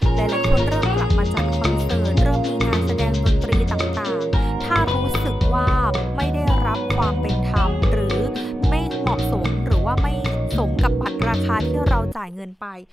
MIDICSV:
0, 0, Header, 1, 8, 480
1, 0, Start_track
1, 0, Tempo, 537634
1, 27, Time_signature, 4, 2, 24, 8
1, 10823, End_track
2, 0, Start_track
2, 0, Title_t, "Vibraphone"
2, 0, Program_c, 0, 11
2, 16, Note_on_c, 0, 80, 94
2, 249, Note_off_c, 0, 80, 0
2, 395, Note_on_c, 0, 73, 67
2, 724, Note_off_c, 0, 73, 0
2, 1220, Note_on_c, 0, 77, 74
2, 1349, Note_off_c, 0, 77, 0
2, 1467, Note_on_c, 0, 75, 71
2, 1592, Note_off_c, 0, 75, 0
2, 1700, Note_on_c, 0, 73, 72
2, 1829, Note_off_c, 0, 73, 0
2, 1940, Note_on_c, 0, 77, 95
2, 2171, Note_off_c, 0, 77, 0
2, 2319, Note_on_c, 0, 70, 79
2, 2646, Note_off_c, 0, 70, 0
2, 2912, Note_on_c, 0, 73, 71
2, 3036, Note_off_c, 0, 73, 0
2, 3293, Note_on_c, 0, 75, 71
2, 3394, Note_off_c, 0, 75, 0
2, 3396, Note_on_c, 0, 73, 79
2, 3517, Note_off_c, 0, 73, 0
2, 3639, Note_on_c, 0, 70, 76
2, 3759, Note_off_c, 0, 70, 0
2, 3881, Note_on_c, 0, 80, 93
2, 4000, Note_off_c, 0, 80, 0
2, 4252, Note_on_c, 0, 78, 65
2, 4574, Note_off_c, 0, 78, 0
2, 4838, Note_on_c, 0, 75, 68
2, 4959, Note_off_c, 0, 75, 0
2, 5202, Note_on_c, 0, 73, 78
2, 5310, Note_off_c, 0, 73, 0
2, 5313, Note_on_c, 0, 75, 66
2, 5437, Note_off_c, 0, 75, 0
2, 5555, Note_on_c, 0, 75, 64
2, 5678, Note_off_c, 0, 75, 0
2, 5790, Note_on_c, 0, 80, 80
2, 5916, Note_off_c, 0, 80, 0
2, 6161, Note_on_c, 0, 78, 70
2, 6264, Note_off_c, 0, 78, 0
2, 6515, Note_on_c, 0, 75, 71
2, 6741, Note_off_c, 0, 75, 0
2, 6987, Note_on_c, 0, 71, 69
2, 7339, Note_off_c, 0, 71, 0
2, 7718, Note_on_c, 0, 80, 89
2, 7840, Note_off_c, 0, 80, 0
2, 8079, Note_on_c, 0, 78, 66
2, 8409, Note_off_c, 0, 78, 0
2, 8677, Note_on_c, 0, 75, 76
2, 8800, Note_off_c, 0, 75, 0
2, 9037, Note_on_c, 0, 73, 73
2, 9143, Note_off_c, 0, 73, 0
2, 9393, Note_on_c, 0, 75, 67
2, 9518, Note_off_c, 0, 75, 0
2, 9633, Note_on_c, 0, 71, 86
2, 9758, Note_off_c, 0, 71, 0
2, 10000, Note_on_c, 0, 73, 71
2, 10104, Note_off_c, 0, 73, 0
2, 10358, Note_on_c, 0, 71, 73
2, 10582, Note_off_c, 0, 71, 0
2, 10823, End_track
3, 0, Start_track
3, 0, Title_t, "Ambient pad"
3, 0, Program_c, 1, 92
3, 0, Note_on_c, 1, 68, 73
3, 0, Note_on_c, 1, 73, 64
3, 0, Note_on_c, 1, 82, 84
3, 3833, Note_off_c, 1, 68, 0
3, 3833, Note_off_c, 1, 73, 0
3, 3833, Note_off_c, 1, 82, 0
3, 10823, End_track
4, 0, Start_track
4, 0, Title_t, "Clean electric guitar"
4, 0, Program_c, 2, 27
4, 51, Note_on_c, 2, 70, 89
4, 286, Note_off_c, 2, 70, 0
4, 292, Note_on_c, 2, 73, 106
4, 526, Note_off_c, 2, 73, 0
4, 532, Note_on_c, 2, 70, 88
4, 761, Note_off_c, 2, 70, 0
4, 765, Note_on_c, 2, 68, 82
4, 2416, Note_off_c, 2, 68, 0
4, 2416, Note_on_c, 2, 66, 82
4, 3361, Note_off_c, 2, 66, 0
4, 3874, Note_on_c, 2, 70, 92
4, 4318, Note_off_c, 2, 70, 0
4, 4354, Note_on_c, 2, 71, 90
4, 5757, Note_off_c, 2, 71, 0
4, 5802, Note_on_c, 2, 71, 85
4, 6721, Note_off_c, 2, 71, 0
4, 6762, Note_on_c, 2, 68, 67
4, 7441, Note_off_c, 2, 68, 0
4, 10823, End_track
5, 0, Start_track
5, 0, Title_t, "Tine electric piano"
5, 0, Program_c, 3, 4
5, 0, Control_c, 3, 64, 127
5, 0, Note_on_c, 3, 61, 67
5, 3, Note_on_c, 3, 65, 59
5, 19, Note_on_c, 3, 68, 61
5, 36, Note_on_c, 3, 70, 68
5, 40, Control_c, 3, 64, 0
5, 220, Control_c, 3, 64, 127
5, 1894, Note_off_c, 3, 61, 0
5, 1900, Note_off_c, 3, 65, 0
5, 1907, Note_off_c, 3, 68, 0
5, 1916, Note_off_c, 3, 70, 0
5, 1917, Note_on_c, 3, 61, 74
5, 1926, Note_on_c, 3, 65, 69
5, 1943, Note_on_c, 3, 68, 68
5, 1961, Note_on_c, 3, 70, 85
5, 3817, Note_off_c, 3, 61, 0
5, 3822, Note_off_c, 3, 65, 0
5, 3830, Note_off_c, 3, 68, 0
5, 3839, Note_off_c, 3, 70, 0
5, 3855, Note_on_c, 3, 59, 59
5, 3864, Note_on_c, 3, 63, 54
5, 3878, Control_c, 3, 64, 0
5, 3883, Note_on_c, 3, 66, 51
5, 3896, Note_on_c, 3, 82, 64
5, 4014, Control_c, 3, 64, 127
5, 5748, Note_off_c, 3, 59, 0
5, 5752, Note_off_c, 3, 63, 0
5, 5759, Note_on_c, 3, 59, 59
5, 5762, Note_off_c, 3, 66, 0
5, 5768, Note_off_c, 3, 82, 0
5, 5780, Note_on_c, 3, 63, 55
5, 5792, Note_on_c, 3, 66, 56
5, 5806, Note_on_c, 3, 82, 68
5, 7187, Note_off_c, 3, 59, 0
5, 7197, Note_off_c, 3, 63, 0
5, 7204, Note_off_c, 3, 66, 0
5, 7211, Note_off_c, 3, 82, 0
5, 7215, Note_on_c, 3, 59, 41
5, 7226, Note_on_c, 3, 63, 41
5, 7233, Note_on_c, 3, 66, 39
5, 7245, Note_on_c, 3, 70, 47
5, 7678, Note_on_c, 3, 61, 71
5, 7686, Note_off_c, 3, 63, 0
5, 7697, Note_on_c, 3, 63, 69
5, 7704, Note_off_c, 3, 59, 0
5, 7704, Note_off_c, 3, 66, 0
5, 7712, Note_off_c, 3, 70, 0
5, 7715, Note_on_c, 3, 66, 62
5, 7722, Control_c, 3, 64, 0
5, 7722, Note_on_c, 3, 70, 77
5, 7880, Control_c, 3, 64, 127
5, 9579, Note_off_c, 3, 61, 0
5, 9589, Note_off_c, 3, 63, 0
5, 9597, Note_off_c, 3, 66, 0
5, 9601, Note_off_c, 3, 70, 0
5, 9607, Note_on_c, 3, 61, 73
5, 9620, Note_on_c, 3, 63, 69
5, 9640, Note_on_c, 3, 66, 72
5, 9651, Note_on_c, 3, 70, 80
5, 10823, Note_off_c, 3, 61, 0
5, 10823, Note_off_c, 3, 63, 0
5, 10823, Note_off_c, 3, 66, 0
5, 10823, Note_off_c, 3, 70, 0
5, 10823, End_track
6, 0, Start_track
6, 0, Title_t, "Nylon-string guitar"
6, 0, Program_c, 4, 24
6, 0, Note_on_c, 4, 58, 63
6, 0, Note_on_c, 4, 68, 64
6, 15, Note_on_c, 4, 46, 84
6, 259, Note_on_c, 4, 61, 57
6, 504, Note_off_c, 4, 68, 0
6, 507, Note_on_c, 4, 65, 68
6, 737, Note_off_c, 4, 61, 0
6, 747, Note_on_c, 4, 61, 56
6, 983, Note_off_c, 4, 58, 0
6, 986, Note_on_c, 4, 56, 62
6, 1212, Note_off_c, 4, 61, 0
6, 1223, Note_on_c, 4, 61, 60
6, 1459, Note_off_c, 4, 65, 0
6, 1469, Note_on_c, 4, 65, 61
6, 1699, Note_off_c, 4, 61, 0
6, 1710, Note_on_c, 4, 61, 56
6, 1930, Note_off_c, 4, 46, 0
6, 1940, Note_on_c, 4, 46, 81
6, 2170, Note_off_c, 4, 61, 0
6, 2180, Note_on_c, 4, 61, 62
6, 2408, Note_off_c, 4, 65, 0
6, 2419, Note_on_c, 4, 65, 63
6, 2649, Note_off_c, 4, 61, 0
6, 2660, Note_on_c, 4, 61, 52
6, 2894, Note_off_c, 4, 56, 0
6, 2898, Note_on_c, 4, 56, 60
6, 3138, Note_off_c, 4, 61, 0
6, 3141, Note_on_c, 4, 59, 60
6, 3279, Note_off_c, 4, 59, 0
6, 3279, Note_on_c, 4, 61, 45
6, 3371, Note_off_c, 4, 65, 0
6, 3381, Note_on_c, 4, 65, 66
6, 3616, Note_off_c, 4, 61, 0
6, 3627, Note_on_c, 4, 61, 61
6, 3865, Note_off_c, 4, 46, 0
6, 3875, Note_on_c, 4, 44, 81
6, 3918, Note_off_c, 4, 65, 0
6, 3920, Note_off_c, 4, 61, 0
6, 4105, Note_on_c, 4, 54, 57
6, 4132, Note_off_c, 4, 56, 0
6, 4344, Note_on_c, 4, 63, 59
6, 4588, Note_on_c, 4, 59, 51
6, 4827, Note_off_c, 4, 54, 0
6, 4831, Note_on_c, 4, 54, 61
6, 5056, Note_off_c, 4, 63, 0
6, 5059, Note_on_c, 4, 63, 59
6, 5298, Note_off_c, 4, 54, 0
6, 5301, Note_on_c, 4, 54, 51
6, 5530, Note_off_c, 4, 59, 0
6, 5533, Note_on_c, 4, 59, 56
6, 5765, Note_off_c, 4, 44, 0
6, 5776, Note_on_c, 4, 44, 75
6, 6016, Note_off_c, 4, 54, 0
6, 6019, Note_on_c, 4, 54, 56
6, 6251, Note_off_c, 4, 63, 0
6, 6255, Note_on_c, 4, 63, 61
6, 6493, Note_off_c, 4, 59, 0
6, 6497, Note_on_c, 4, 59, 49
6, 6739, Note_off_c, 4, 54, 0
6, 6743, Note_on_c, 4, 54, 62
6, 6978, Note_off_c, 4, 63, 0
6, 6981, Note_on_c, 4, 63, 57
6, 7217, Note_off_c, 4, 54, 0
6, 7220, Note_on_c, 4, 54, 52
6, 7449, Note_off_c, 4, 59, 0
6, 7452, Note_on_c, 4, 59, 58
6, 7700, Note_on_c, 4, 47, 78
6, 7705, Note_off_c, 4, 44, 0
6, 7941, Note_off_c, 4, 54, 0
6, 7944, Note_on_c, 4, 54, 56
6, 8188, Note_off_c, 4, 63, 0
6, 8192, Note_on_c, 4, 63, 60
6, 8423, Note_off_c, 4, 59, 0
6, 8427, Note_on_c, 4, 58, 50
6, 8665, Note_off_c, 4, 54, 0
6, 8669, Note_on_c, 4, 54, 62
6, 8904, Note_off_c, 4, 63, 0
6, 8908, Note_on_c, 4, 63, 62
6, 9142, Note_off_c, 4, 54, 0
6, 9145, Note_on_c, 4, 54, 54
6, 9389, Note_off_c, 4, 58, 0
6, 9400, Note_on_c, 4, 58, 61
6, 9626, Note_off_c, 4, 47, 0
6, 9858, Note_off_c, 4, 54, 0
6, 9861, Note_on_c, 4, 54, 54
6, 10101, Note_off_c, 4, 63, 0
6, 10104, Note_on_c, 4, 63, 57
6, 10328, Note_off_c, 4, 58, 0
6, 10339, Note_on_c, 4, 58, 51
6, 10585, Note_off_c, 4, 54, 0
6, 10589, Note_on_c, 4, 54, 61
6, 10823, Note_off_c, 4, 54, 0
6, 10823, Note_off_c, 4, 58, 0
6, 10823, Note_off_c, 4, 63, 0
6, 10823, End_track
7, 0, Start_track
7, 0, Title_t, "Fingered electric bass"
7, 0, Program_c, 5, 33
7, 24, Note_on_c, 5, 34, 99
7, 217, Note_off_c, 5, 34, 0
7, 399, Note_on_c, 5, 34, 91
7, 485, Note_off_c, 5, 34, 0
7, 505, Note_on_c, 5, 32, 85
7, 698, Note_off_c, 5, 32, 0
7, 746, Note_on_c, 5, 34, 79
7, 938, Note_off_c, 5, 34, 0
7, 988, Note_on_c, 5, 41, 96
7, 1180, Note_off_c, 5, 41, 0
7, 1227, Note_on_c, 5, 39, 83
7, 1419, Note_off_c, 5, 39, 0
7, 1468, Note_on_c, 5, 37, 95
7, 1660, Note_off_c, 5, 37, 0
7, 1711, Note_on_c, 5, 41, 85
7, 1944, Note_on_c, 5, 34, 99
7, 1957, Note_off_c, 5, 41, 0
7, 2137, Note_off_c, 5, 34, 0
7, 2322, Note_on_c, 5, 34, 99
7, 2407, Note_off_c, 5, 34, 0
7, 2426, Note_on_c, 5, 41, 89
7, 2618, Note_off_c, 5, 41, 0
7, 2671, Note_on_c, 5, 37, 84
7, 3054, Note_off_c, 5, 37, 0
7, 3147, Note_on_c, 5, 41, 79
7, 3531, Note_off_c, 5, 41, 0
7, 3870, Note_on_c, 5, 32, 90
7, 4061, Note_off_c, 5, 32, 0
7, 4246, Note_on_c, 5, 32, 92
7, 4330, Note_off_c, 5, 32, 0
7, 4350, Note_on_c, 5, 30, 69
7, 4541, Note_off_c, 5, 30, 0
7, 4588, Note_on_c, 5, 32, 81
7, 4781, Note_off_c, 5, 32, 0
7, 4836, Note_on_c, 5, 39, 81
7, 5025, Note_off_c, 5, 39, 0
7, 5066, Note_on_c, 5, 37, 83
7, 5309, Note_off_c, 5, 37, 0
7, 5309, Note_on_c, 5, 35, 88
7, 5501, Note_off_c, 5, 35, 0
7, 5548, Note_on_c, 5, 39, 77
7, 5741, Note_off_c, 5, 39, 0
7, 5783, Note_on_c, 5, 32, 95
7, 5978, Note_off_c, 5, 32, 0
7, 6157, Note_on_c, 5, 32, 85
7, 6273, Note_on_c, 5, 39, 81
7, 6286, Note_off_c, 5, 32, 0
7, 6464, Note_off_c, 5, 39, 0
7, 6514, Note_on_c, 5, 35, 82
7, 6705, Note_off_c, 5, 35, 0
7, 6755, Note_on_c, 5, 39, 83
7, 6946, Note_off_c, 5, 39, 0
7, 6988, Note_on_c, 5, 32, 74
7, 7374, Note_off_c, 5, 32, 0
7, 7712, Note_on_c, 5, 35, 93
7, 7904, Note_off_c, 5, 35, 0
7, 8086, Note_on_c, 5, 35, 89
7, 8172, Note_off_c, 5, 35, 0
7, 8194, Note_on_c, 5, 34, 80
7, 8385, Note_off_c, 5, 34, 0
7, 8425, Note_on_c, 5, 35, 82
7, 8620, Note_off_c, 5, 35, 0
7, 8674, Note_on_c, 5, 30, 80
7, 8908, Note_on_c, 5, 35, 85
7, 8921, Note_off_c, 5, 30, 0
7, 9101, Note_off_c, 5, 35, 0
7, 9142, Note_on_c, 5, 34, 89
7, 9338, Note_off_c, 5, 34, 0
7, 9391, Note_on_c, 5, 37, 88
7, 9583, Note_off_c, 5, 37, 0
7, 9635, Note_on_c, 5, 35, 103
7, 9825, Note_off_c, 5, 35, 0
7, 10004, Note_on_c, 5, 35, 98
7, 10090, Note_off_c, 5, 35, 0
7, 10111, Note_on_c, 5, 42, 84
7, 10303, Note_off_c, 5, 42, 0
7, 10352, Note_on_c, 5, 39, 74
7, 10543, Note_off_c, 5, 39, 0
7, 10592, Note_on_c, 5, 30, 91
7, 10783, Note_off_c, 5, 30, 0
7, 10823, End_track
8, 0, Start_track
8, 0, Title_t, "Drums"
8, 15, Note_on_c, 9, 42, 70
8, 15, Note_on_c, 9, 82, 68
8, 23, Note_on_c, 9, 36, 109
8, 104, Note_off_c, 9, 42, 0
8, 104, Note_off_c, 9, 82, 0
8, 112, Note_off_c, 9, 36, 0
8, 147, Note_on_c, 9, 82, 45
8, 236, Note_off_c, 9, 82, 0
8, 257, Note_on_c, 9, 42, 44
8, 257, Note_on_c, 9, 82, 46
8, 346, Note_off_c, 9, 42, 0
8, 346, Note_off_c, 9, 82, 0
8, 386, Note_on_c, 9, 82, 55
8, 397, Note_on_c, 9, 37, 92
8, 475, Note_off_c, 9, 82, 0
8, 486, Note_off_c, 9, 37, 0
8, 509, Note_on_c, 9, 42, 63
8, 509, Note_on_c, 9, 82, 65
8, 598, Note_off_c, 9, 42, 0
8, 598, Note_off_c, 9, 82, 0
8, 637, Note_on_c, 9, 82, 47
8, 726, Note_off_c, 9, 82, 0
8, 734, Note_on_c, 9, 42, 49
8, 734, Note_on_c, 9, 82, 49
8, 744, Note_on_c, 9, 37, 92
8, 823, Note_off_c, 9, 42, 0
8, 823, Note_off_c, 9, 82, 0
8, 833, Note_off_c, 9, 37, 0
8, 870, Note_on_c, 9, 82, 50
8, 960, Note_off_c, 9, 82, 0
8, 985, Note_on_c, 9, 42, 68
8, 985, Note_on_c, 9, 82, 71
8, 987, Note_on_c, 9, 36, 80
8, 1074, Note_off_c, 9, 42, 0
8, 1074, Note_off_c, 9, 82, 0
8, 1076, Note_off_c, 9, 36, 0
8, 1113, Note_on_c, 9, 82, 52
8, 1202, Note_off_c, 9, 82, 0
8, 1221, Note_on_c, 9, 42, 44
8, 1221, Note_on_c, 9, 82, 45
8, 1225, Note_on_c, 9, 37, 90
8, 1310, Note_off_c, 9, 42, 0
8, 1310, Note_off_c, 9, 82, 0
8, 1314, Note_off_c, 9, 37, 0
8, 1358, Note_on_c, 9, 82, 49
8, 1448, Note_off_c, 9, 82, 0
8, 1462, Note_on_c, 9, 42, 72
8, 1462, Note_on_c, 9, 82, 70
8, 1475, Note_on_c, 9, 37, 97
8, 1552, Note_off_c, 9, 42, 0
8, 1552, Note_off_c, 9, 82, 0
8, 1564, Note_off_c, 9, 37, 0
8, 1598, Note_on_c, 9, 82, 39
8, 1687, Note_off_c, 9, 82, 0
8, 1691, Note_on_c, 9, 42, 52
8, 1691, Note_on_c, 9, 82, 50
8, 1781, Note_off_c, 9, 42, 0
8, 1781, Note_off_c, 9, 82, 0
8, 1828, Note_on_c, 9, 82, 46
8, 1917, Note_off_c, 9, 82, 0
8, 1939, Note_on_c, 9, 42, 72
8, 1939, Note_on_c, 9, 82, 70
8, 1944, Note_on_c, 9, 36, 103
8, 2028, Note_off_c, 9, 42, 0
8, 2028, Note_off_c, 9, 82, 0
8, 2033, Note_off_c, 9, 36, 0
8, 2077, Note_on_c, 9, 82, 44
8, 2166, Note_off_c, 9, 82, 0
8, 2180, Note_on_c, 9, 42, 44
8, 2180, Note_on_c, 9, 82, 46
8, 2269, Note_off_c, 9, 42, 0
8, 2269, Note_off_c, 9, 82, 0
8, 2320, Note_on_c, 9, 82, 50
8, 2331, Note_on_c, 9, 37, 92
8, 2410, Note_off_c, 9, 82, 0
8, 2420, Note_off_c, 9, 37, 0
8, 2437, Note_on_c, 9, 37, 94
8, 2438, Note_on_c, 9, 42, 66
8, 2438, Note_on_c, 9, 82, 66
8, 2526, Note_off_c, 9, 37, 0
8, 2528, Note_off_c, 9, 42, 0
8, 2528, Note_off_c, 9, 82, 0
8, 2564, Note_on_c, 9, 82, 45
8, 2653, Note_off_c, 9, 82, 0
8, 2665, Note_on_c, 9, 42, 51
8, 2665, Note_on_c, 9, 82, 52
8, 2754, Note_off_c, 9, 42, 0
8, 2754, Note_off_c, 9, 82, 0
8, 2802, Note_on_c, 9, 82, 54
8, 2891, Note_off_c, 9, 82, 0
8, 2912, Note_on_c, 9, 36, 72
8, 2913, Note_on_c, 9, 42, 72
8, 2913, Note_on_c, 9, 82, 69
8, 3002, Note_off_c, 9, 36, 0
8, 3002, Note_off_c, 9, 42, 0
8, 3002, Note_off_c, 9, 82, 0
8, 3047, Note_on_c, 9, 82, 50
8, 3136, Note_off_c, 9, 82, 0
8, 3145, Note_on_c, 9, 36, 91
8, 3146, Note_on_c, 9, 42, 42
8, 3146, Note_on_c, 9, 82, 42
8, 3149, Note_on_c, 9, 37, 90
8, 3234, Note_off_c, 9, 36, 0
8, 3235, Note_off_c, 9, 42, 0
8, 3235, Note_off_c, 9, 82, 0
8, 3239, Note_off_c, 9, 37, 0
8, 3282, Note_on_c, 9, 82, 49
8, 3372, Note_off_c, 9, 82, 0
8, 3385, Note_on_c, 9, 42, 71
8, 3385, Note_on_c, 9, 82, 73
8, 3397, Note_on_c, 9, 37, 93
8, 3474, Note_off_c, 9, 42, 0
8, 3474, Note_off_c, 9, 82, 0
8, 3487, Note_off_c, 9, 37, 0
8, 3517, Note_on_c, 9, 82, 42
8, 3606, Note_off_c, 9, 82, 0
8, 3612, Note_on_c, 9, 42, 49
8, 3612, Note_on_c, 9, 82, 54
8, 3702, Note_off_c, 9, 42, 0
8, 3702, Note_off_c, 9, 82, 0
8, 3754, Note_on_c, 9, 82, 42
8, 3843, Note_off_c, 9, 82, 0
8, 3865, Note_on_c, 9, 42, 68
8, 3868, Note_on_c, 9, 36, 94
8, 3954, Note_off_c, 9, 42, 0
8, 3957, Note_off_c, 9, 36, 0
8, 4111, Note_on_c, 9, 42, 45
8, 4200, Note_off_c, 9, 42, 0
8, 4247, Note_on_c, 9, 37, 91
8, 4337, Note_off_c, 9, 37, 0
8, 4357, Note_on_c, 9, 42, 61
8, 4446, Note_off_c, 9, 42, 0
8, 4588, Note_on_c, 9, 42, 49
8, 4598, Note_on_c, 9, 37, 90
8, 4677, Note_off_c, 9, 42, 0
8, 4687, Note_off_c, 9, 37, 0
8, 4830, Note_on_c, 9, 42, 65
8, 4832, Note_on_c, 9, 36, 71
8, 4919, Note_off_c, 9, 42, 0
8, 4921, Note_off_c, 9, 36, 0
8, 5064, Note_on_c, 9, 36, 80
8, 5069, Note_on_c, 9, 42, 42
8, 5073, Note_on_c, 9, 37, 83
8, 5153, Note_off_c, 9, 36, 0
8, 5159, Note_off_c, 9, 42, 0
8, 5162, Note_off_c, 9, 37, 0
8, 5302, Note_on_c, 9, 42, 67
8, 5314, Note_on_c, 9, 37, 80
8, 5391, Note_off_c, 9, 42, 0
8, 5404, Note_off_c, 9, 37, 0
8, 5533, Note_on_c, 9, 42, 48
8, 5622, Note_off_c, 9, 42, 0
8, 5781, Note_on_c, 9, 42, 65
8, 5784, Note_on_c, 9, 36, 107
8, 5870, Note_off_c, 9, 42, 0
8, 5873, Note_off_c, 9, 36, 0
8, 6023, Note_on_c, 9, 42, 42
8, 6112, Note_off_c, 9, 42, 0
8, 6164, Note_on_c, 9, 37, 92
8, 6254, Note_off_c, 9, 37, 0
8, 6270, Note_on_c, 9, 42, 64
8, 6359, Note_off_c, 9, 42, 0
8, 6509, Note_on_c, 9, 42, 48
8, 6598, Note_off_c, 9, 42, 0
8, 6751, Note_on_c, 9, 36, 77
8, 6756, Note_on_c, 9, 42, 68
8, 6840, Note_off_c, 9, 36, 0
8, 6845, Note_off_c, 9, 42, 0
8, 6984, Note_on_c, 9, 36, 77
8, 6990, Note_on_c, 9, 42, 42
8, 6994, Note_on_c, 9, 37, 83
8, 7073, Note_off_c, 9, 36, 0
8, 7079, Note_off_c, 9, 42, 0
8, 7083, Note_off_c, 9, 37, 0
8, 7229, Note_on_c, 9, 42, 71
8, 7241, Note_on_c, 9, 37, 83
8, 7318, Note_off_c, 9, 42, 0
8, 7331, Note_off_c, 9, 37, 0
8, 7462, Note_on_c, 9, 42, 51
8, 7551, Note_off_c, 9, 42, 0
8, 7710, Note_on_c, 9, 36, 101
8, 7713, Note_on_c, 9, 42, 71
8, 7799, Note_off_c, 9, 36, 0
8, 7802, Note_off_c, 9, 42, 0
8, 7955, Note_on_c, 9, 42, 44
8, 8044, Note_off_c, 9, 42, 0
8, 8097, Note_on_c, 9, 37, 88
8, 8187, Note_off_c, 9, 37, 0
8, 8202, Note_on_c, 9, 42, 66
8, 8291, Note_off_c, 9, 42, 0
8, 8432, Note_on_c, 9, 42, 45
8, 8442, Note_on_c, 9, 37, 91
8, 8521, Note_off_c, 9, 42, 0
8, 8531, Note_off_c, 9, 37, 0
8, 8673, Note_on_c, 9, 36, 79
8, 8676, Note_on_c, 9, 42, 66
8, 8762, Note_off_c, 9, 36, 0
8, 8765, Note_off_c, 9, 42, 0
8, 8905, Note_on_c, 9, 36, 84
8, 8906, Note_on_c, 9, 42, 42
8, 8909, Note_on_c, 9, 37, 83
8, 8995, Note_off_c, 9, 36, 0
8, 8995, Note_off_c, 9, 42, 0
8, 8999, Note_off_c, 9, 37, 0
8, 9147, Note_on_c, 9, 42, 71
8, 9160, Note_on_c, 9, 37, 88
8, 9236, Note_off_c, 9, 42, 0
8, 9249, Note_off_c, 9, 37, 0
8, 9379, Note_on_c, 9, 42, 50
8, 9469, Note_off_c, 9, 42, 0
8, 9631, Note_on_c, 9, 36, 103
8, 9631, Note_on_c, 9, 42, 69
8, 9720, Note_off_c, 9, 36, 0
8, 9720, Note_off_c, 9, 42, 0
8, 9872, Note_on_c, 9, 42, 45
8, 9962, Note_off_c, 9, 42, 0
8, 10015, Note_on_c, 9, 37, 88
8, 10105, Note_off_c, 9, 37, 0
8, 10122, Note_on_c, 9, 42, 61
8, 10211, Note_off_c, 9, 42, 0
8, 10356, Note_on_c, 9, 42, 45
8, 10446, Note_off_c, 9, 42, 0
8, 10593, Note_on_c, 9, 36, 78
8, 10596, Note_on_c, 9, 42, 63
8, 10682, Note_off_c, 9, 36, 0
8, 10685, Note_off_c, 9, 42, 0
8, 10823, End_track
0, 0, End_of_file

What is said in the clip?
หลาย ๆ คนเริ่มกลับมาจัดคอนเสิร์ต เริ่มมีงานแสดงดนตรีต่าง ๆ ถ้ารู้สึกว่าไม่ได้รับความเป็นธรรม หรือไม่เหมาะสมหรือว่าไม่สมกับบัตรราคาที่เราจ่ายเงินไป